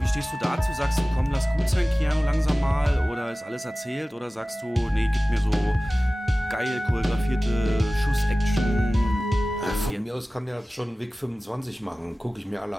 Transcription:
Already playing: G#5
0.05 kick, tabla na
0.19 A5, open hi-hat, tabla na
0.43 snare, open hi-hat, tabla na
0.58 A5, kick, tabla na
0.80 A1, open hi-hat, tabla na
0.96 snare, open hi-hat, tabla na
1.18 kick, tabla na
1.34 E5, open hi-hat, tabla na
1.57 snare, tabla na
1.72 A1 C#5, kick, open hi-hat, tabla na
1.93 tabla na
2.09 D#5, open hi-hat, tabla na
2.33 closed hi-hat, tabla na
2.48 E5, snare, open hi-hat, tabla na
2.70 kick, tabla na
2.85 C#2 F#5, kick, open hi-hat, tabla na
3.08 tabla na
3.24 E5
4.37 E5
4.75 G#1 G#3 G#4 G#5, kick, open hi-hat
5.14 open hi-hat
5.36 closed hi-hat
5.51 G#5, snare, open hi-hat
5.75 kick
5.89 B1 F#5, open hi-hat
6.28 kick, open hi-hat
6.66 open hi-hat
6.89 G#1, kick
7.03 snare, open hi-hat
7.37 F#5
7.42 E5, open hi-hat
7.66 snare
7.80 G#1 G#5, kick, open hi-hat
8.18 open hi-hat
8.40 closed hi-hat
8.56 F#5, snare, open hi-hat
8.79 kick
8.94 B1 B5, kick, open hi-hat
9.32 kick, open hi-hat
9.70 D#1, open hi-hat

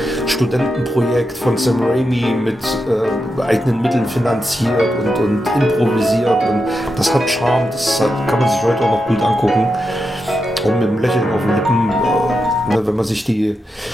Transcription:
Already playing: A#1 A#2 D#4 G4 A#4
0.19 A#3 D#4 G4 D#5
0.59 A#3 D#4 G4 D#5
0.75 D#4 G4 A#4
1.01 A#3 D#4 G4 D#5
1.41 A#3 D#4 G4 A4
1.55 C2 C3
1.81 C4 D#4 G4 D#5
2.22 C4 D#4 G4 A4
2.63 C4 D#4 G4 D#5
3.04 C4 D#4 G4 D#5
3.18 F1 F2
3.45 C4 F4 A4 F5
3.85 C4 F4 A4 F5
3.99 F#1 F#2
4.25 C#4 F#4 A#4 E5
4.65 C#4 F#4 A#4 D#5
4.79 B1 B2 F#4 C#5
5.06 D#4 F#4 B4
5.46 D#4 F#4 G#4
5.60 B1 B2 F#4 A4 D#5
5.85 A3 B3 D#4 F#4 B4
6.00 E5
6.26 A3 B3 D#4 F#4 B4 F#5
6.39 B1 B2 E4 G#4 C#5
6.66 E4 G#4 B4
7.06 E4 G#4 B4
7.20 G#4 B4 D#5
7.46 E4 G#4 B4 E5
7.87 E4 G#4 C#5
8.01 C#2 C#3
8.27 E4 G#4 C#5
8.41 C#5 E5 G#5
8.67 E4 G#4 C#5
8.82 C#5 E5 G#5
9.08 E4 G#4 C#5
9.21 G#5
9.47 E4 G#4 A#4 B4 C#5 F#5
9.62 F#1 F#2
9.87 F#4 A#4 C#5
10.28 F#4 A#4 D#5 E5
10.43 F#4 A#4 C#5
10.68 F#4 A#4 C#5
11.08 F#4 A#4 C#5
11.22 F#1 F#2
11.48 F#4 A#4 C#5
11.65 A#5
11.89 F#4 A#4 E5 A#5
12.02 B1 B2 D#5 F#5 A#5
12.29 B3 D#4 F#4 A#4 D#5
12.44 A#5
12.70 B3 D#4 F#4 A#4 B4 C#5 D#5 G#5

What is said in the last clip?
Studentenprojekt von Sam Raimi mit äh, eigenen Mitteln finanziert und, und improvisiert und das hat Charme, das hat, kann man sich heute auch noch gut angucken. Und mit einem Lächeln auf den Lippen, äh, ne, wenn man sich die